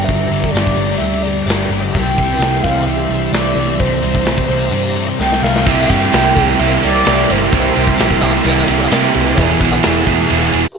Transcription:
Already playing: G2 D3 G3 A#3 D4 G4 D5 A#5
0.04 G2 E5
0.09 G1 D3 G3, kick, closed hi-hat
0.30 G1 D3 G3, closed hi-hat
0.44 kick
0.51 G1 G2 D3 G3 D5, tambourine
0.56 snare, closed hi-hat
0.67 kick
0.76 G1 D3 G3, closed hi-hat
0.91 snare
0.97 D2 G2 E5
1.02 D3 G3, closed hi-hat
1.23 D3 G3 D5, closed hi-hat
1.46 G1 G2 D3 G3, closed hi-hat, tambourine
1.50 snare
1.69 G1 D3 G3, closed hi-hat
1.93 C2 C3 E3 G3 C4 E4 G4 E5 G5 C6, kick, closed hi-hat
2.16 C2 G3 C4, kick, closed hi-hat
2.39 C2 C3 G3 C4, snare, closed hi-hat, tambourine
2.63 C2 G3 C4 F5, kick, closed hi-hat
2.85 C2 C3 G3 C4 E5, closed hi-hat
3.09 C2 G3 C4, closed hi-hat
3.32 C2 C3 G3 C4 D5, snare, closed hi-hat, tambourine
3.56 C2 G3 C4, closed hi-hat
3.78 C2 C3 G3 C5 A#5, kick, closed hi-hat
3.82 C4
4.02 C2 G3 C4, closed hi-hat
4.15 kick
4.25 C2 C3 G3 C4, snare, closed hi-hat, tambourine
4.38 kick
4.48 C2 G3 C4, closed hi-hat
4.71 G2 C3 G3 C4, closed hi-hat
4.96 G3 C4, closed hi-hat
5.19 C2 C3 G3 C4 G5, snare, tambourine
5.32 snare
5.42 C2 C4 F5, snare
5.47 G3
5.56 snare
5.66 C2 C3 G3 A#3 C4 E4 G4 A#4 E5 C6, kick, crash
5.88 G2 A#3 E4 G4 G5, kick, ride
6.12 C2 C3 G3 A#3 E4 G4, snare, ride, tambourine
6.17 C4
6.36 C2 C3 G3 A#3 E4 G4, kick, ride
6.49 snare
6.59 C2 C3 G3 A#3 C4 E4 G4 E5, ride
6.82 C2 A#3 C4 E4 G4 D5, ride
6.86 G3
7.05 C2 C3 G3 A#3 E4 G4, snare, ride, tambourine
7.09 C4
7.29 G1 G3 A#3 C4 E4 G4 C5, ride
7.52 C2 C3 G3 A#3 E4 G4 C5, kick, ride
7.56 C4
7.76 C2 A#3 E4 G4, ride
7.87 kick
7.97 A#1 C3 G3 A#3 C4 E4 G4, snare, ride, tambourine
8.11 kick
8.21 C2 C3 G3 A#3 E4 G4, ride
8.35 snare
8.44 C2 C3 G3 A#3 C4 E4 G4, ride
8.67 C2 G3 A#3 C4 E4 G4, ride
8.90 C3 G3 A#3 C4 E4 G4, snare, ride, tambourine
9.13 C2 G3 C4 E4 G4, ride
9.18 A#3
9.36 E1 E2 B2 E3 G#4 E5 D#6, kick, ride
9.40 B3 E4 G#4
9.61 B1 B3 E4 G#4, kick, ride
9.65 E3
9.83 E1 E2 B2 E3 B3 E4, snare, ride, tambourine
9.87 G#4
10.06 E1 E2 B2 E3 B3 E4 G#4, kick, ride
10.20 snare
10.29 E1 E2 B2 E3 B3 E4 G#4, ride
10.52 E1 B2 E3 B3 E4 G#4, ride

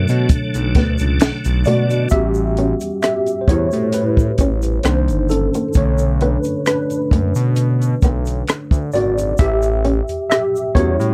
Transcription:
Already playing: B2 D3 F#3 A3 D4 A4 C#5
0.08 B2, closed hi-hat, shaker
0.29 kick, closed hi-hat, shaker
0.54 B1, closed hi-hat, shaker
0.75 D2 B3, kick, snare, closed hi-hat
0.98 C#2, closed hi-hat, shaker
1.20 finger snap, snare, closed hi-hat, shaker
1.45 B1, closed hi-hat, shaker
1.65 B2 A3 F#4 D5, closed hi-hat, shaker
1.90 closed hi-hat, shaker
2.09 A1 G3 B3 C#4 F#4 E5, kick, closed hi-hat, shaker
2.13 G4
2.34 shaker
2.57 C#4, closed hi-hat
2.81 E2, closed hi-hat, shaker
3.02 G4 E5, finger snap, cross-stick, closed hi-hat, shaker
3.26 closed hi-hat, shaker
3.41 C5
3.48 E2 B3 E4 C#5, kick, cross-stick, closed hi-hat
3.72 A2, closed hi-hat, shaker
3.92 E4 B4, closed hi-hat, shaker
4.17 kick, shaker
4.38 A1 C#4, kick, closed hi-hat, shaker
4.62 closed hi-hat, shaker
4.83 C2 D#3 A#3 C4 D4 D#4 C5, finger snap, cross-stick, closed hi-hat, shaker
5.08 G1, closed hi-hat, shaker
5.29 C#4 A4, muted nylon-string guitar stroke, closed hi-hat, shaker
5.54 A#3, closed hi-hat, shaker
5.74 B1 D3 A3 C#5, kick, closed hi-hat, shaker
5.98 closed hi-hat, shaker
6.21 B3 D4 B4, closed hi-hat
6.44 F#2, closed hi-hat, shaker
6.66 D4 B4, finger snap, cross-stick, closed hi-hat, shaker
6.90 closed hi-hat, shaker
7.11 F#2 A3, kick, closed hi-hat
7.35 B2, closed hi-hat, shaker
7.56 closed hi-hat, shaker
7.82 closed hi-hat, shaker
8.02 B1 B3, kick, cross-stick, closed hi-hat, shaker
8.26 closed hi-hat, shaker
8.47 finger snap, cross-stick, closed hi-hat, shaker
8.71 D2, kick, closed hi-hat, shaker
8.92 G#1 D4 F#4 D5, closed hi-hat, shaker
9.18 closed hi-hat, shaker
9.38 A1 G4 E5, kick, closed hi-hat, shaker
9.62 closed hi-hat, shaker
9.85 C#4, closed hi-hat
10.08 E2, closed hi-hat, shaker
10.30 G4 E5, finger snap, cross-stick, closed hi-hat, shaker
10.56 shaker
10.75 E2 G3 B3 C#4 E4 F#4 C#5, kick, cross-stick, closed hi-hat
11.00 A2, closed hi-hat, shaker

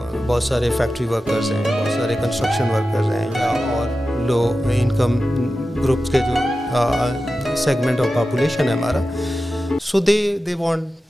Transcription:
Already playing: A3 E4 F#4 C#5
0.13 C#2 E4 F#4 A4 C#5
0.50 E4 F#4 C#5
0.69 E4 F#4 A4 C#5
1.06 E4 F#4 C#5
1.25 G#2 G#3 C#4 E4 G#4 C#5
1.63 B3 C#4 E4 C#5 D#5
1.82 C#4 E4 G#4 C#5 E5
2.17 G#2 C#4 E4 C#5
2.38 G#2 E4 F#4 G#4 C5
2.44 G#5
2.74 E4 F#4 C5
2.94 E4 F#4 G#4 C5
3.30 D#4 E4 F#4 C5
3.35 F#5
3.50 C#2 C#4 E4 G#4 B4
3.55 E5
3.86 C#4 E4 B4
4.06 C#4 E4 G#4 B4
4.42 G#1 C#4 E4 B4
4.63 G#1 C#4 E4 G#4 B4
4.99 C#4 E4 B4
5.20 C#4 E4 G#4 B4
5.55 C#4 E4 B4
5.75 E1 C#4 E4 G#4 B4
6.12 C#4 E4 B4 F#5
6.31 C#4 E4 G#4 B4
6.35 G#5
6.67 B1 C#4 E4 B4
6.87 B1 C#4 E4 G#4 B4
6.93 F#5
7.24 C#4 E4 B4 E5
7.45 C#4 E4 G#4 B4 D#5
7.81 C#4 E4 B4 C#5
8.00 A1 C#4 E4 G#4 A4 D#5
8.37 C#4 E4 A4 C#5
8.58 C#4 E4 G#4 A4 E5
8.91 E2 A4
8.95 C#4 E4
9.12 E2 C#4 E4 G#4
9.17 A4
9.51 C#4 E4 A4
9.69 C#4 E4 G#4 A4

